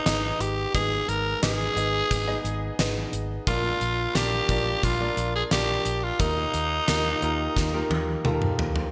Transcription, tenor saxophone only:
0, 0, Header, 1, 2, 480
1, 0, Start_track
1, 0, Key_signature, -3, "major"
1, 0, Tempo, 681818
1, 524, Time_signature, 4, 2, 24, 8
1, 6278, End_track
2, 0, Start_track
2, 0, Title_t, "Tenor saxophone"
2, 0, Program_c, 0, 66
2, 0, Note_on_c, 0, 63, 102
2, 289, Note_on_c, 0, 67, 97
2, 299, Note_off_c, 0, 63, 0
2, 523, Note_off_c, 0, 67, 0
2, 527, Note_on_c, 0, 68, 120
2, 766, Note_on_c, 0, 70, 110
2, 777, Note_off_c, 0, 68, 0
2, 1005, Note_off_c, 0, 70, 0
2, 1009, Note_on_c, 0, 68, 116
2, 2178, Note_off_c, 0, 68, 0
2, 2447, Note_on_c, 0, 65, 115
2, 2924, Note_on_c, 0, 67, 118
2, 2935, Note_off_c, 0, 65, 0
2, 3406, Note_on_c, 0, 65, 109
2, 3416, Note_off_c, 0, 67, 0
2, 3765, Note_off_c, 0, 65, 0
2, 3770, Note_on_c, 0, 68, 101
2, 3823, Note_off_c, 0, 68, 0
2, 3888, Note_on_c, 0, 67, 107
2, 4248, Note_on_c, 0, 65, 100
2, 4259, Note_off_c, 0, 67, 0
2, 4366, Note_on_c, 0, 63, 111
2, 4376, Note_off_c, 0, 65, 0
2, 6045, Note_off_c, 0, 63, 0
2, 6278, End_track
0, 0, End_of_file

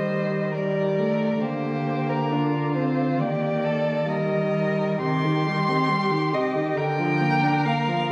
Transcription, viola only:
0, 0, Header, 1, 2, 480
1, 0, Start_track
1, 0, Tempo, 884956
1, 773, Time_signature, 4, 2, 24, 8
1, 2217, Tempo, 934579
1, 2697, Tempo, 878477
1, 4388, End_track
2, 0, Start_track
2, 0, Title_t, "Viola"
2, 0, Program_c, 0, 41
2, 0, Note_on_c, 0, 55, 39
2, 294, Note_off_c, 0, 55, 0
2, 298, Note_on_c, 0, 55, 43
2, 532, Note_on_c, 0, 57, 50
2, 540, Note_off_c, 0, 55, 0
2, 774, Note_on_c, 0, 58, 46
2, 782, Note_off_c, 0, 57, 0
2, 1257, Note_on_c, 0, 62, 47
2, 1265, Note_off_c, 0, 58, 0
2, 1494, Note_on_c, 0, 60, 53
2, 1502, Note_off_c, 0, 62, 0
2, 1737, Note_on_c, 0, 58, 45
2, 1745, Note_off_c, 0, 60, 0
2, 2216, Note_off_c, 0, 58, 0
2, 2219, Note_on_c, 0, 55, 44
2, 2689, Note_off_c, 0, 55, 0
2, 2691, Note_on_c, 0, 48, 55
2, 2820, Note_on_c, 0, 51, 49
2, 2828, Note_off_c, 0, 48, 0
2, 2942, Note_on_c, 0, 55, 50
2, 2950, Note_off_c, 0, 51, 0
2, 3058, Note_on_c, 0, 60, 45
2, 3066, Note_off_c, 0, 55, 0
2, 3172, Note_on_c, 0, 55, 49
2, 3180, Note_off_c, 0, 60, 0
2, 3292, Note_on_c, 0, 51, 50
2, 3301, Note_off_c, 0, 55, 0
2, 3412, Note_on_c, 0, 48, 49
2, 3420, Note_off_c, 0, 51, 0
2, 3532, Note_on_c, 0, 51, 47
2, 3541, Note_off_c, 0, 48, 0
2, 3650, Note_off_c, 0, 51, 0
2, 3653, Note_on_c, 0, 50, 51
2, 3772, Note_on_c, 0, 53, 51
2, 3780, Note_off_c, 0, 50, 0
2, 3892, Note_on_c, 0, 58, 49
2, 3900, Note_off_c, 0, 53, 0
2, 4014, Note_on_c, 0, 62, 48
2, 4022, Note_off_c, 0, 58, 0
2, 4134, Note_on_c, 0, 58, 46
2, 4142, Note_off_c, 0, 62, 0
2, 4257, Note_on_c, 0, 53, 48
2, 4265, Note_off_c, 0, 58, 0
2, 4384, Note_off_c, 0, 53, 0
2, 4388, End_track
0, 0, End_of_file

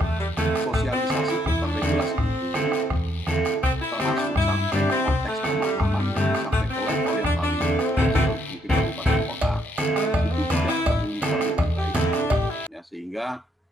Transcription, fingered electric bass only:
0, 0, Header, 1, 2, 480
1, 0, Start_track
1, 0, Key_signature, 0, "minor"
1, 0, Tempo, 361446
1, 981, Time_signature, 4, 2, 24, 8
1, 16822, End_track
2, 0, Start_track
2, 0, Title_t, "Fingered electric bass"
2, 0, Program_c, 0, 33
2, 14, Note_on_c, 0, 40, 86
2, 401, Note_off_c, 0, 40, 0
2, 494, Note_on_c, 0, 40, 88
2, 689, Note_off_c, 0, 40, 0
2, 978, Note_on_c, 0, 33, 97
2, 1171, Note_off_c, 0, 33, 0
2, 1937, Note_on_c, 0, 40, 88
2, 2323, Note_off_c, 0, 40, 0
2, 2423, Note_on_c, 0, 40, 82
2, 2615, Note_off_c, 0, 40, 0
2, 2901, Note_on_c, 0, 33, 94
2, 3094, Note_off_c, 0, 33, 0
2, 3859, Note_on_c, 0, 40, 84
2, 4246, Note_off_c, 0, 40, 0
2, 4341, Note_on_c, 0, 40, 85
2, 4535, Note_off_c, 0, 40, 0
2, 4827, Note_on_c, 0, 36, 100
2, 5019, Note_off_c, 0, 36, 0
2, 5784, Note_on_c, 0, 43, 90
2, 6170, Note_off_c, 0, 43, 0
2, 6281, Note_on_c, 0, 43, 87
2, 6468, Note_off_c, 0, 43, 0
2, 6745, Note_on_c, 0, 36, 96
2, 6939, Note_off_c, 0, 36, 0
2, 7701, Note_on_c, 0, 43, 85
2, 8089, Note_off_c, 0, 43, 0
2, 8183, Note_on_c, 0, 43, 85
2, 8378, Note_off_c, 0, 43, 0
2, 8668, Note_on_c, 0, 33, 100
2, 8861, Note_off_c, 0, 33, 0
2, 9621, Note_on_c, 0, 40, 93
2, 10009, Note_off_c, 0, 40, 0
2, 10115, Note_on_c, 0, 40, 89
2, 10306, Note_off_c, 0, 40, 0
2, 10587, Note_on_c, 0, 33, 88
2, 10768, Note_off_c, 0, 33, 0
2, 10828, Note_on_c, 0, 33, 82
2, 11008, Note_off_c, 0, 33, 0
2, 11544, Note_on_c, 0, 33, 94
2, 11726, Note_off_c, 0, 33, 0
2, 12029, Note_on_c, 0, 33, 96
2, 12209, Note_off_c, 0, 33, 0
2, 12505, Note_on_c, 0, 33, 94
2, 12700, Note_off_c, 0, 33, 0
2, 13466, Note_on_c, 0, 40, 91
2, 13852, Note_off_c, 0, 40, 0
2, 13944, Note_on_c, 0, 40, 88
2, 14138, Note_off_c, 0, 40, 0
2, 14423, Note_on_c, 0, 33, 101
2, 14617, Note_off_c, 0, 33, 0
2, 15389, Note_on_c, 0, 40, 97
2, 15772, Note_off_c, 0, 40, 0
2, 15862, Note_on_c, 0, 40, 95
2, 16056, Note_off_c, 0, 40, 0
2, 16347, Note_on_c, 0, 33, 108
2, 16538, Note_off_c, 0, 33, 0
2, 16822, End_track
0, 0, End_of_file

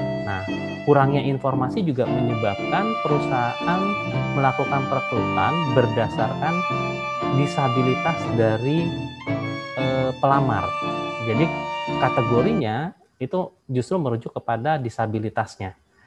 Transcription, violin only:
0, 0, Header, 1, 2, 480
1, 0, Start_track
1, 0, Key_signature, -1, "minor"
1, 0, Tempo, 516796
1, 1903, Time_signature, 4, 2, 24, 8
1, 11716, End_track
2, 0, Start_track
2, 0, Title_t, "Violin"
2, 0, Program_c, 0, 40
2, 0, Note_on_c, 0, 76, 83
2, 1419, Note_off_c, 0, 76, 0
2, 1897, Note_on_c, 0, 77, 82
2, 2863, Note_on_c, 0, 81, 102
2, 2877, Note_off_c, 0, 77, 0
2, 3819, Note_on_c, 0, 79, 93
2, 3833, Note_off_c, 0, 81, 0
2, 4725, Note_on_c, 0, 81, 68
2, 4739, Note_off_c, 0, 79, 0
2, 4777, Note_on_c, 0, 82, 111
2, 4791, Note_off_c, 0, 81, 0
2, 5741, Note_on_c, 0, 81, 99
2, 5755, Note_off_c, 0, 82, 0
2, 6683, Note_off_c, 0, 81, 0
2, 6689, Note_on_c, 0, 77, 101
2, 7655, Note_on_c, 0, 81, 108
2, 7669, Note_off_c, 0, 77, 0
2, 8547, Note_on_c, 0, 84, 71
2, 8561, Note_off_c, 0, 81, 0
2, 8613, Note_on_c, 0, 85, 117
2, 8627, Note_off_c, 0, 84, 0
2, 9095, Note_off_c, 0, 85, 0
2, 9099, Note_on_c, 0, 81, 91
2, 9545, Note_off_c, 0, 81, 0
2, 9578, Note_on_c, 0, 81, 99
2, 10498, Note_off_c, 0, 81, 0
2, 10532, Note_on_c, 0, 82, 105
2, 11490, Note_on_c, 0, 79, 99
2, 11504, Note_off_c, 0, 82, 0
2, 11716, Note_off_c, 0, 79, 0
2, 11716, End_track
0, 0, End_of_file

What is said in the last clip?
Nah, kurangnya informasi juga menyebabkan perusahaan melakukan perekrutan berdasarkan disabilitas dari eh, pelamar. Jadi kategorinya itu justru merujuk kepada disabilitasnya,